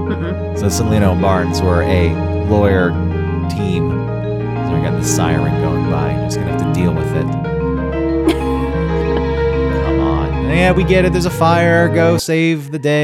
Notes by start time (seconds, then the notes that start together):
Already playing: F2 C4 D#4 G#5
0.06 G3 G#4 A#4
0.23 G#4 D#5
0.39 G#4
0.55 A#3 G4 G#4
0.71 C4 G#4 F5
0.87 D#3 D#4 G#4
1.03 F3 G#4 A#4
1.19 G4 G#4
1.35 C4 G#4
1.51 G#4 F5
1.67 G#4
1.83 C4 G#4
1.99 G3 G#4 A#4
2.15 G#4 D#5
2.31 G#4
2.47 A#3 G4 G#4
2.63 C4 G#4 F5
2.79 D#3 D#4 G#4
2.95 F3 G#4 A#4
3.11 G4 G#4
3.27 C4 G#4
3.43 F5
3.59 A#1 D#4 G#4 G#5
3.75 C4 G#4
3.91 G3 G#4 A#4
4.07 G#4 D#5
4.24 G#4
4.40 A#3 G4 G#4
4.56 C4 G#4 F5
4.72 D#3 D#4 G#4
4.88 F3 G#4 A#4
5.04 G4 G#4
5.20 C4 G#4
5.37 G#4 F5
5.52 G#4
5.68 C4 G#4
5.84 G3 G#4 A#4
6.01 G#4 D#5
6.17 G#4
6.33 A#3 G4 G#4
6.48 C4 G#4 F5
6.64 D#3 D#4 G#4
6.80 F3 G#4 A#4
6.96 G4 G#4
7.13 C4 G#4
7.28 F5
7.44 C#2 E4 A#4
7.61 C4 A#4
7.77 G#3 A#4 C5
7.92 E4 A#4 E5
8.09 A#4
8.25 C4 G#4 A#4
8.40 C4 A#4 G#5
8.57 C#3 C#4 A#4
8.73 E3 A#4 C5
8.89 G#4 A#4
9.05 C4 A#4
9.21 A#4 G#5
9.37 A#4
9.53 C4 A#4
9.69 G#3 A#4 C5
9.85 E4 A#4 E5
10.01 A#4
10.17 C4 G#4 A#4
10.33 C4 A#4 G#5
10.49 C#3 C#4 A#4
10.65 E3 A#4 C5
10.81 G#4 A#4
10.97 C4 A#4
11.14 G#5
11.29 G#2 A#3 A#4 B4
11.46 C#4 B4
11.61 A#3 B4
11.77 G#4 B4 D#5
11.94 B4
12.10 C#4 G#4 B4